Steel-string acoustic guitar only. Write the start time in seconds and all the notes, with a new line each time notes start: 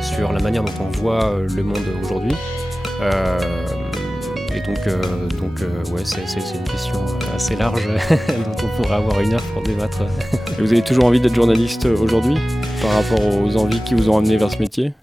Already playing: C#3 E3 C#4 E4 G#4
0.13 D#3
0.41 B3
0.68 F#3
0.94 D#4
1.22 F#2
1.49 A#3
1.76 G#3
2.03 F#4
2.30 E3
2.85 B3
3.12 E4
3.40 E3
3.67 B3
4.22 G#2
4.49 G#2
5.03 F#3
5.31 D#4
5.59 G#2
5.86 B3
6.14 F#3
6.41 D#4
6.67 B2
7.21 F#3
7.48 D#4
7.75 B2
8.02 A#3
8.30 F#3
8.57 D#4
8.85 F#2
9.40 E3
9.66 C#4
9.93 F#2
10.20 A#3
10.47 E3
10.74 C#4
11.01 B2
11.28 B3
11.55 F#3
11.82 F#4
12.09 B2
12.37 D#4
12.63 F#3
12.90 B3
13.17 B2
13.45 B3
13.71 F#3
13.99 F#4
14.26 B2